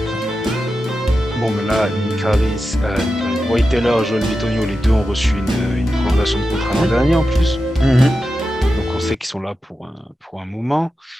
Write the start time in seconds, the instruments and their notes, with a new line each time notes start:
Already playing: clean electric guitar A2 E3, upright bass A2
0.07 lead electric guitar C5
0.22 clean electric guitar A2 E3, ride
0.28 lead electric guitar A4
0.44 clean electric guitar A2 F#3, upright bass B2, lead electric guitar C5, snare, ride
0.68 lead electric guitar A4
0.84 clean electric guitar A2 F#3, ride
0.89 lead electric guitar C5
1.07 upright bass A2, clean electric guitar D3 A3, lead electric guitar A4, kick, ride
1.32 lead electric guitar A4
1.48 clean electric guitar D3 A3, ride
1.70 upright bass G2, clean electric guitar D3 A3, snare, ride
2.10 clean electric guitar D3 A3, ride
2.33 upright bass F#2, clean electric guitar D3 A3, kick, ride
2.73 clean electric guitar D3 A3, kick, ride
2.96 upright bass E2, clean electric guitar D3 B3, lead electric guitar E5, snare, ride
3.21 lead electric guitar C5
3.36 clean electric guitar D3 B3, ride
3.42 lead electric guitar D5
3.58 upright bass D2, clean electric guitar D3 A3, kick, ride
3.63 lead electric guitar E5
3.84 lead electric guitar C5
3.99 clean electric guitar D3 A3, muted upright bass stroke, ride
4.04 lead electric guitar D5
4.21 upright bass A1, clean electric guitar D3 A3, lead electric guitar D5, snare, ride
4.61 clean electric guitar D3 A3, ride
4.84 upright bass C2, clean electric guitar D3 A3, kick, ride
5.24 clean electric guitar D3 A3, kick, ride
5.46 upright bass B1, clean electric guitar D3 B3, snare, ride
5.87 clean electric guitar D3 B3, ride
5.93 lead electric guitar E4
6.09 upright bass A1, clean electric guitar A2 E3, kick, ride
6.13 lead electric guitar G4
6.34 lead electric guitar A4
6.50 clean electric guitar A2 E3, ride
6.55 lead electric guitar C5
6.72 upright bass B1, clean electric guitar A2 E3, snare, ride
7.13 clean electric guitar A2 E3, ride
7.35 upright bass C#2, clean electric guitar A2 E3, kick, ride
7.76 clean electric guitar A2 E3, kick, ride
7.81 lead electric guitar E5
7.98 upright bass D2, clean electric guitar A2 F#3, snare, ride
8.02 lead electric guitar G5
8.22 lead electric guitar C5
8.39 clean electric guitar A2 F#3, lead electric guitar A4, ride
8.61 upright bass E2, clean electric guitar A2 E3, lead electric guitar A4, kick, ride
9.02 clean electric guitar A2 E3, ride